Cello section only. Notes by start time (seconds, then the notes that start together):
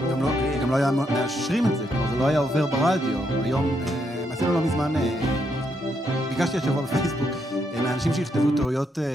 0.27 B2
0.54 B2
1.09 B2
1.36 B2
1.64 B2
1.91 C3
2.19 C3
2.74 C3
3.02 C3
3.29 C3
3.57 F2
3.84 F2
4.40 F2
4.68 F2
4.95 F2
5.23 C3
5.51 C3
6.07 C3
6.35 C3
6.63 C3
6.92 B2
7.21 B2
7.78 B2
8.06 B2
8.34 B2 D3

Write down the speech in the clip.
גם לא, אה, גם לא היה מאשרים את זה, כלומר זה לא היה עובר ברדיו. היום, עשינו לא מזמן, לא מזמן, ביקשתי השבוע בפייסבוק מאנשים שיכתבו טעויות